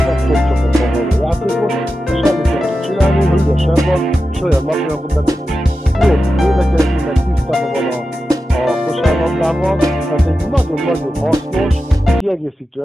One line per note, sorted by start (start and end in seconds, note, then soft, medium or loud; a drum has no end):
0.00 0.90 C2 loud
0.00 2.98 C3 medium
0.00 2.97 A#3 medium
0.00 0.33 C4 medium
0.00 0.33 F4 medium
0.00 9.01 F4 medium
0.00 0.34 G4 medium
0.00 0.34 A#4 medium
0.00 0.37 E5 loud
0.18 closed hi-hat soft
0.18 shaker soft
0.35 2.23 F3 medium
0.35 2.23 A#3 medium
0.35 2.24 D4 medium
0.35 1.46 F5 loud
0.35 1.39 A5 medium
0.35 closed hi-hat medium
0.35 shaker soft
0.56 muted clean electric guitar stroke soft
0.56 closed hi-hat soft
0.56 shaker soft
0.73 0.89 B3 medium
0.73 0.88 E4 medium
0.73 0.89 A4 medium
0.73 snare loud
0.73 closed hi-hat medium
0.73 shaker medium
0.88 1.09 C4 medium
0.88 1.09 F4 medium
0.88 1.09 A#4 medium
0.94 closed hi-hat medium
0.94 shaker medium
1.11 1.28 C2 medium
1.11 muted clean electric guitar stroke soft
1.11 kick medium
1.11 closed hi-hat medium
1.11 shaker soft
1.32 1.77 C3 medium
1.32 muted clean electric guitar stroke soft
1.32 closed hi-hat medium
1.32 shaker soft
1.41 1.49 A4 medium
1.49 2.04 F4 medium
1.49 2.09 A#4 medium
1.49 muted clean electric guitar stroke soft
1.49 closed hi-hat medium
1.49 shaker medium
1.69 1.83 C4 medium
1.69 1.82 F4 medium
1.69 1.82 A#4 medium
1.69 closed hi-hat soft
1.69 shaker soft
1.87 muted clean electric guitar stroke soft
1.87 muted upright bass stroke soft
1.87 closed hi-hat medium
1.87 shaker soft
2.07 2.22 C2 medium
2.07 2.24 E4 medium
2.07 2.23 C5 medium
2.07 muted clean electric guitar stroke soft
2.07 closed hi-hat soft
2.07 shaker soft
2.23 2.59 F3 soft
2.23 2.59 A#3 soft
2.23 2.59 D4 medium
2.23 2.61 F4 medium
2.23 2.63 D5 medium
2.23 muted clean electric guitar stroke soft
2.23 snare loud
2.23 closed hi-hat medium
2.23 shaker medium
2.45 2.59 C4 medium
2.45 2.58 F4 medium
2.45 2.58 A#4 medium
2.45 kick medium
2.45 closed hi-hat medium
2.45 shaker medium
2.61 3.73 A4 medium
2.61 3.71 E5 medium
2.61 muted clean electric guitar stroke soft
2.61 open hi-hat medium
2.61 shaker soft
2.83 muted clean electric guitar stroke soft
2.83 closed hi-hat medium
2.83 shaker soft
3.00 3.93 D2 loud
3.00 6.01 D3 medium
3.00 3.52 F3 medium
3.00 3.52 C4 medium
3.00 6.00 C4 medium
3.00 3.36 C4 medium
3.00 3.53 F4 medium
3.00 3.36 F4 medium
3.00 3.37 A4 medium
3.00 kick medium
3.00 closed hi-hat medium
3.00 shaker medium
3.21 closed hi-hat soft
3.21 shaker soft
3.38 closed hi-hat medium
3.38 shaker soft
3.58 muted clean electric guitar stroke soft
3.58 closed hi-hat soft
3.58 shaker soft
3.75 4.11 C4 medium
3.75 4.12 F4 medium
3.75 4.12 A4 medium
3.75 snare medium
3.75 closed hi-hat medium
3.75 shaker medium
3.96 closed hi-hat medium
3.96 shaker medium
4.13 4.31 D2 medium
4.13 muted clean electric guitar stroke soft
4.13 kick medium
4.13 closed hi-hat medium
4.13 shaker soft
4.34 4.49 D3 medium
4.34 muted clean electric guitar stroke soft
4.34 closed hi-hat medium
4.34 shaker soft
4.51 muted clean electric guitar stroke soft
4.51 kick medium
4.51 snare soft
4.51 closed hi-hat medium
4.51 shaker medium
4.72 4.86 C4 medium
4.72 4.85 F4 medium
4.72 4.85 A4 medium
4.72 closed hi-hat soft
4.72 shaker soft
4.89 muted clean electric guitar stroke soft
4.89 muted upright bass stroke soft
4.89 closed hi-hat medium
4.89 shaker soft
5.09 5.25 D2 medium
5.09 muted clean electric guitar stroke soft
5.09 closed hi-hat medium
5.09 shaker soft
5.27 muted clean electric guitar stroke soft
5.27 muted upright bass stroke soft
5.27 snare loud
5.27 closed hi-hat medium
5.27 shaker medium
5.47 5.63 D2 medium
5.47 5.61 C4 medium
5.47 5.61 F4 medium
5.47 5.61 A4 medium
5.47 closed hi-hat medium
5.47 shaker medium
5.65 muted clean electric guitar stroke soft
5.65 kick medium
5.65 open hi-hat medium
5.65 shaker soft
5.85 6.00 G1 medium
5.85 muted clean electric guitar stroke medium
5.85 kick medium
5.85 closed hi-hat medium
5.85 shaker soft
5.95 6.02 E5 medium
6.01 6.95 C2 loud
6.01 9.03 C3 medium
6.01 9.01 F3 medium
6.01 9.01 A#3 medium
6.01 9.02 A#3 medium
6.01 6.38 C4 medium
6.01 9.02 D4 medium
6.01 6.39 F4 medium
6.01 6.12 A#4 medium
6.01 6.39 A#4 medium
6.01 6.10 F5 loud
6.01 kick medium
6.01 closed hi-hat medium
6.01 shaker medium
6.23 closed hi-hat soft
6.23 shaker soft
6.39 7.13 A#4 medium
6.39 7.12 G5 loud
6.39 closed hi-hat medium
6.39 shaker soft
6.61 muted clean electric guitar stroke soft
6.61 closed hi-hat soft
6.61 shaker soft
6.77 7.14 C4 medium
6.77 7.14 F4 medium
6.77 7.14 A#4 medium
6.77 snare loud
6.77 closed hi-hat medium
6.77 shaker medium
6.99 closed hi-hat medium
6.99 shaker medium
7.15 7.33 C2 loud
7.15 muted clean electric guitar stroke soft
7.15 kick medium
7.15 closed hi-hat medium
7.15 shaker soft
7.37 7.52 C3 loud
7.37 muted clean electric guitar stroke soft
7.37 closed hi-hat medium
7.37 shaker soft
7.53 8.27 A#4 medium
7.53 8.25 F5 loud
7.53 muted clean electric guitar stroke soft
7.53 closed hi-hat medium
7.53 shaker medium
7.74 7.88 C4 medium
7.74 7.88 F4 medium
7.74 7.87 A#4 medium
7.74 closed hi-hat medium
7.74 shaker soft
7.91 muted clean electric guitar stroke soft
7.91 closed hi-hat medium
7.91 shaker soft
8.12 muted clean electric guitar stroke soft
8.12 closed hi-hat soft
8.12 shaker soft
8.30 muted clean electric guitar stroke soft
8.30 snare medium
8.30 closed hi-hat medium
8.30 shaker medium
8.49 8.64 C4 medium
8.49 8.63 F4 medium
8.49 8.63 A#4 medium
8.49 kick medium
8.49 closed hi-hat medium
8.49 shaker medium
8.67 8.98 F4 medium
8.67 9.00 D5 medium
8.67 muted clean electric guitar stroke soft
8.67 open hi-hat medium
8.67 shaker soft
8.88 muted clean electric guitar stroke soft
8.88 closed hi-hat medium
8.88 shaker soft
8.98 9.05 B4 medium
9.04 9.98 D2 loud
9.04 12.05 D3 medium
9.04 12.03 F3 medium
9.04 12.04 C4 medium
9.04 9.41 C4 medium
9.04 12.05 C4 medium
9.04 12.20 D4 medium
9.04 9.41 F4 medium
9.04 9.78 F4 medium
9.04 9.41 A4 medium
9.04 9.83 C5 loud
9.04 12.04 E5 medium
9.04 kick loud
9.04 closed hi-hat medium
9.04 shaker medium
9.26 closed hi-hat soft
9.26 shaker soft
9.43 closed hi-hat medium
9.43 shaker medium
9.63 muted clean electric guitar stroke soft
9.63 closed hi-hat soft
9.63 shaker soft
9.79 10.16 C4 medium
9.79 11.29 F4 medium
9.79 10.17 F4 medium
9.79 10.17 A4 medium
9.79 11.27 D5 medium
9.79 snare loud
9.79 closed hi-hat medium
9.79 shaker medium
10.01 closed hi-hat medium
10.01 shaker medium
10.19 10.36 E2 loud
10.19 muted clean electric guitar stroke soft
10.19 kick medium
10.19 closed hi-hat medium
10.19 shaker medium
10.39 10.54 D3 medium
10.39 muted clean electric guitar stroke soft
10.39 closed hi-hat medium
10.39 shaker soft
10.57 muted clean electric guitar stroke soft
10.57 kick loud
10.57 closed hi-hat loud
10.57 shaker medium
10.77 10.90 C4 medium
10.77 10.90 F4 medium
10.77 10.90 A4 medium
10.77 closed hi-hat soft
10.77 shaker soft
10.94 muted clean electric guitar stroke soft
10.94 muted upright bass stroke soft
10.94 closed hi-hat medium
10.94 shaker soft
11.15 11.30 A2 medium
11.15 muted clean electric guitar stroke soft
11.15 closed hi-hat soft
11.15 shaker medium
11.32 muted clean electric guitar stroke soft
11.32 muted upright bass stroke soft
11.32 snare loud
11.32 closed hi-hat medium
11.32 shaker medium
11.52 11.67 A1 medium
11.52 11.66 C4 medium
11.52 11.66 F4 medium
11.52 11.66 A4 medium
11.52 closed hi-hat medium
11.52 shaker medium
11.70 muted clean electric guitar stroke soft
11.70 kick medium
11.70 open hi-hat medium
11.70 shaker soft
11.90 12.05 G1 medium
11.90 muted clean electric guitar stroke soft
11.90 kick medium
11.90 snare soft
11.90 closed hi-hat medium
11.90 shaker soft
12.06 12.20 C2 loud
12.06 12.20 C3 medium
12.06 12.20 F3 medium
12.06 12.20 A#3 medium
12.06 12.20 C4 medium
12.06 12.20 D4 medium
12.06 12.20 F4 medium
12.06 12.20 A#4 medium
12.06 12.20 F5 medium
12.06 kick loud
12.06 closed hi-hat medium
12.06 shaker medium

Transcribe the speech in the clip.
nem top csapatban való játékos, mert semmit nem tud csinálni, ha üresen van, és olyan napja, akkor bedobja. Jól tud védekezni, meg tisztában van a, a kosárlabdával, tehát egy nagyon-nagyon hasznos, kiegészítő